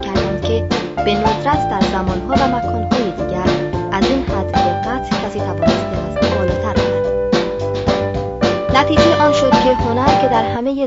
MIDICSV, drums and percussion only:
0, 0, Header, 1, 2, 480
1, 0, Start_track
1, 0, Tempo, 550459
1, 134, Time_signature, 4, 2, 24, 8
1, 9210, End_track
2, 0, Start_track
2, 0, Title_t, "Drums"
2, 129, Note_on_c, 9, 42, 79
2, 132, Note_on_c, 9, 36, 93
2, 134, Note_on_c, 9, 38, 98
2, 216, Note_off_c, 9, 42, 0
2, 219, Note_off_c, 9, 36, 0
2, 221, Note_off_c, 9, 38, 0
2, 364, Note_on_c, 9, 42, 64
2, 452, Note_off_c, 9, 42, 0
2, 612, Note_on_c, 9, 42, 74
2, 617, Note_on_c, 9, 38, 101
2, 699, Note_off_c, 9, 42, 0
2, 704, Note_off_c, 9, 38, 0
2, 851, Note_on_c, 9, 42, 73
2, 939, Note_off_c, 9, 42, 0
2, 980, Note_on_c, 9, 38, 33
2, 1067, Note_off_c, 9, 38, 0
2, 1085, Note_on_c, 9, 42, 79
2, 1090, Note_on_c, 9, 36, 79
2, 1098, Note_on_c, 9, 38, 97
2, 1172, Note_off_c, 9, 42, 0
2, 1177, Note_off_c, 9, 36, 0
2, 1185, Note_off_c, 9, 38, 0
2, 1331, Note_on_c, 9, 42, 74
2, 1332, Note_on_c, 9, 36, 80
2, 1418, Note_off_c, 9, 42, 0
2, 1420, Note_off_c, 9, 36, 0
2, 1574, Note_on_c, 9, 42, 80
2, 1576, Note_on_c, 9, 38, 109
2, 1662, Note_off_c, 9, 42, 0
2, 1663, Note_off_c, 9, 38, 0
2, 1807, Note_on_c, 9, 36, 95
2, 1814, Note_on_c, 9, 42, 78
2, 1894, Note_off_c, 9, 36, 0
2, 1901, Note_off_c, 9, 42, 0
2, 2049, Note_on_c, 9, 42, 75
2, 2051, Note_on_c, 9, 36, 97
2, 2053, Note_on_c, 9, 38, 99
2, 2136, Note_off_c, 9, 42, 0
2, 2138, Note_off_c, 9, 36, 0
2, 2141, Note_off_c, 9, 38, 0
2, 2285, Note_on_c, 9, 42, 66
2, 2373, Note_off_c, 9, 42, 0
2, 2533, Note_on_c, 9, 42, 77
2, 2538, Note_on_c, 9, 38, 101
2, 2620, Note_off_c, 9, 42, 0
2, 2625, Note_off_c, 9, 38, 0
2, 2769, Note_on_c, 9, 42, 72
2, 2856, Note_off_c, 9, 42, 0
2, 3008, Note_on_c, 9, 42, 73
2, 3010, Note_on_c, 9, 36, 78
2, 3021, Note_on_c, 9, 38, 94
2, 3095, Note_off_c, 9, 42, 0
2, 3097, Note_off_c, 9, 36, 0
2, 3108, Note_off_c, 9, 38, 0
2, 3252, Note_on_c, 9, 36, 72
2, 3252, Note_on_c, 9, 42, 71
2, 3339, Note_off_c, 9, 42, 0
2, 3340, Note_off_c, 9, 36, 0
2, 3499, Note_on_c, 9, 42, 84
2, 3501, Note_on_c, 9, 38, 103
2, 3587, Note_off_c, 9, 42, 0
2, 3588, Note_off_c, 9, 38, 0
2, 3728, Note_on_c, 9, 36, 92
2, 3737, Note_on_c, 9, 42, 77
2, 3815, Note_off_c, 9, 36, 0
2, 3824, Note_off_c, 9, 42, 0
2, 3970, Note_on_c, 9, 42, 78
2, 3971, Note_on_c, 9, 36, 93
2, 3974, Note_on_c, 9, 38, 98
2, 4057, Note_off_c, 9, 42, 0
2, 4059, Note_off_c, 9, 36, 0
2, 4062, Note_off_c, 9, 38, 0
2, 4205, Note_on_c, 9, 42, 68
2, 4293, Note_off_c, 9, 42, 0
2, 4451, Note_on_c, 9, 42, 69
2, 4456, Note_on_c, 9, 38, 105
2, 4538, Note_off_c, 9, 42, 0
2, 4543, Note_off_c, 9, 38, 0
2, 4690, Note_on_c, 9, 42, 69
2, 4777, Note_off_c, 9, 42, 0
2, 4933, Note_on_c, 9, 42, 69
2, 4934, Note_on_c, 9, 36, 82
2, 4946, Note_on_c, 9, 38, 105
2, 5020, Note_off_c, 9, 42, 0
2, 5021, Note_off_c, 9, 36, 0
2, 5033, Note_off_c, 9, 38, 0
2, 5176, Note_on_c, 9, 36, 76
2, 5176, Note_on_c, 9, 42, 67
2, 5263, Note_off_c, 9, 36, 0
2, 5263, Note_off_c, 9, 42, 0
2, 5422, Note_on_c, 9, 42, 80
2, 5423, Note_on_c, 9, 38, 107
2, 5509, Note_off_c, 9, 42, 0
2, 5511, Note_off_c, 9, 38, 0
2, 5651, Note_on_c, 9, 36, 94
2, 5662, Note_on_c, 9, 42, 73
2, 5739, Note_off_c, 9, 36, 0
2, 5749, Note_off_c, 9, 42, 0
2, 5895, Note_on_c, 9, 42, 76
2, 5897, Note_on_c, 9, 36, 96
2, 5899, Note_on_c, 9, 38, 95
2, 5982, Note_off_c, 9, 42, 0
2, 5984, Note_off_c, 9, 36, 0
2, 5986, Note_off_c, 9, 38, 0
2, 6134, Note_on_c, 9, 42, 68
2, 6221, Note_off_c, 9, 42, 0
2, 6382, Note_on_c, 9, 42, 72
2, 6387, Note_on_c, 9, 38, 105
2, 6469, Note_off_c, 9, 42, 0
2, 6474, Note_off_c, 9, 38, 0
2, 6618, Note_on_c, 9, 42, 73
2, 6705, Note_off_c, 9, 42, 0
2, 6745, Note_on_c, 9, 38, 33
2, 6832, Note_off_c, 9, 38, 0
2, 6857, Note_on_c, 9, 42, 73
2, 6859, Note_on_c, 9, 36, 80
2, 6870, Note_on_c, 9, 38, 104
2, 6944, Note_off_c, 9, 42, 0
2, 6946, Note_off_c, 9, 36, 0
2, 6957, Note_off_c, 9, 38, 0
2, 7098, Note_on_c, 9, 42, 70
2, 7101, Note_on_c, 9, 36, 77
2, 7185, Note_off_c, 9, 42, 0
2, 7188, Note_off_c, 9, 36, 0
2, 7345, Note_on_c, 9, 42, 75
2, 7347, Note_on_c, 9, 38, 111
2, 7432, Note_off_c, 9, 42, 0
2, 7434, Note_off_c, 9, 38, 0
2, 7577, Note_on_c, 9, 36, 91
2, 7587, Note_on_c, 9, 42, 81
2, 7664, Note_off_c, 9, 36, 0
2, 7674, Note_off_c, 9, 42, 0
2, 7821, Note_on_c, 9, 36, 109
2, 7825, Note_on_c, 9, 49, 94
2, 7829, Note_on_c, 9, 38, 116
2, 7908, Note_off_c, 9, 36, 0
2, 7912, Note_off_c, 9, 49, 0
2, 7916, Note_off_c, 9, 38, 0
2, 8057, Note_on_c, 9, 42, 75
2, 8145, Note_off_c, 9, 42, 0
2, 8300, Note_on_c, 9, 42, 88
2, 8305, Note_on_c, 9, 38, 120
2, 8387, Note_off_c, 9, 42, 0
2, 8392, Note_off_c, 9, 38, 0
2, 8536, Note_on_c, 9, 36, 96
2, 8538, Note_on_c, 9, 42, 83
2, 8623, Note_off_c, 9, 36, 0
2, 8625, Note_off_c, 9, 42, 0
2, 8772, Note_on_c, 9, 42, 87
2, 8776, Note_on_c, 9, 36, 91
2, 8784, Note_on_c, 9, 38, 117
2, 8859, Note_off_c, 9, 42, 0
2, 8863, Note_off_c, 9, 36, 0
2, 8872, Note_off_c, 9, 38, 0
2, 9010, Note_on_c, 9, 42, 79
2, 9098, Note_off_c, 9, 42, 0
2, 9210, End_track
0, 0, End_of_file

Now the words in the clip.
کردند که به ندرت در زمانها و مکانهای دیگر از این حد دقت کسی توانسته است بالاتر رود. نتیجه آن شد که هنر که در همه